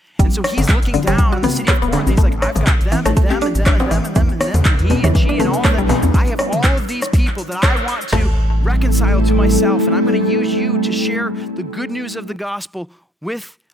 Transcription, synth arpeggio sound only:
0.20 0.32 G3 medium
0.94 1.06 D3 medium
1.08 1.13 G3 medium
1.19 1.31 G3 medium
1.32 1.38 F#4 medium
1.44 1.56 B3 medium
1.69 1.81 B3 medium
1.82 1.93 B3 medium
1.93 2.05 D3 medium
2.18 2.30 A3 medium
2.92 3.04 E3 medium
3.06 3.12 A3 medium
3.17 3.29 A3 medium
3.30 3.36 G4 medium
3.42 3.54 D4 medium
3.67 3.79 D4 medium
3.80 3.91 C4 medium
3.91 4.03 E3 medium
4.16 4.28 E3 medium
4.91 5.03 B2 medium
5.04 5.10 E3 medium
5.15 5.27 E3 medium
5.29 5.35 D4 medium
5.40 5.52 A3 medium
5.65 5.78 A3 medium
5.78 5.89 G3 medium
5.90 6.02 B2 medium
8.13 8.36 A3 loud

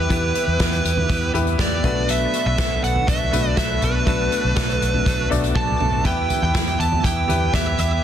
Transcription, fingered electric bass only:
0.10 0.31 E2 medium
0.47 0.58 E2 loud
0.60 0.80 E2 loud
0.85 1.05 E2 medium
1.10 1.30 E2 medium
1.34 1.55 E2 loud
1.59 1.79 E2 loud
1.84 2.25 B1 loud
2.46 2.56 B1 loud
2.59 2.79 B1 loud
2.83 3.03 B1 loud
3.08 3.28 B1 loud
3.33 3.53 B1 loud
3.57 3.78 B1 loud
3.82 4.03 B1 loud
4.07 4.27 B1 medium
4.44 4.55 B1 loud
4.81 5.02 B1 loud
5.06 5.27 B1 medium
5.31 5.51 B1 medium
5.56 5.76 B1 medium
5.80 6.01 B1 loud
6.05 6.25 E2 medium
6.42 6.53 E2 loud
6.55 6.75 E2 medium
6.79 7.00 E2 loud
7.04 7.25 E2 loud
7.29 7.49 E2 medium
7.54 7.74 E2 loud
7.78 7.99 E2 loud

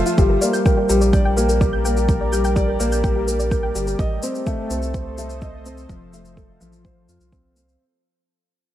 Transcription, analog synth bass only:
0.18 0.38 G1 loud
0.90 2.77 A#1 medium
2.80 3.72 A#1 medium
3.76 3.95 G1 medium
3.99 4.19 A1 loud
4.71 5.86 C2 medium
5.89 6.58 F1 medium
6.61 7.08 A1 medium
7.09 7.18 F2 medium
7.21 7.77 C2 medium

